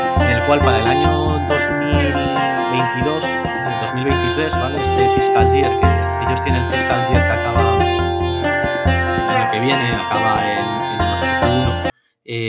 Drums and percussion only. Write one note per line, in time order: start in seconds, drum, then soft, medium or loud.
0.05 tabla te medium
0.16 tabla tin medium
0.16 tabla ge medium
0.60 tabla na medium
0.60 tabla ge medium
1.04 tabla na medium
1.04 tabla ge medium
1.26 tabla ge medium
1.48 tabla te medium
1.59 tabla te medium
1.70 tabla ke medium
1.81 tabla te medium
1.92 tabla tin medium
1.92 tabla ge medium
2.15 tabla na medium
2.26 tabla ke medium
2.36 tabla na medium
2.58 tabla na medium
2.79 tabla na medium
3.02 tabla ke medium
3.23 tabla te medium
3.34 tabla te medium
3.45 tabla ke medium
3.55 tabla te medium
3.66 tabla tin medium
3.88 tabla na medium
4.09 tabla na medium
4.09 tabla ge medium
4.53 tabla na medium
4.53 tabla ge medium
4.75 tabla te medium
4.86 tabla ge medium
4.96 tabla te medium
5.07 tabla te medium
5.17 tabla ke medium
5.29 tabla te medium
5.40 tabla tin medium
5.40 tabla ge medium
5.83 tabla na medium
5.83 tabla ge medium
6.27 tabla na medium
6.27 tabla ge medium
6.49 tabla ge medium
6.70 tabla te medium
6.81 tabla te medium
6.92 tabla ke medium
7.02 tabla te medium
7.13 tabla tin medium
7.13 tabla ge medium
7.55 tabla na medium
7.55 tabla ge medium
7.77 tabla ge soft
7.99 tabla na medium
7.99 tabla ge medium
8.21 tabla ge soft
8.42 tabla te medium
8.53 tabla te medium
8.64 tabla ke medium
8.75 tabla te medium
8.85 tabla tin medium
8.85 tabla ge medium
9.06 tabla na medium
9.18 tabla ke medium
9.29 tabla na medium
9.50 tabla na medium
9.71 tabla na medium
9.93 tabla ke medium
10.14 tabla te medium
10.25 tabla te medium
10.35 tabla ke medium
10.46 tabla te medium
10.57 tabla tin medium
11.00 tabla na medium
11.00 tabla ge medium
11.42 tabla na medium
11.42 tabla ge medium
11.64 tabla ge medium
11.85 tabla te medium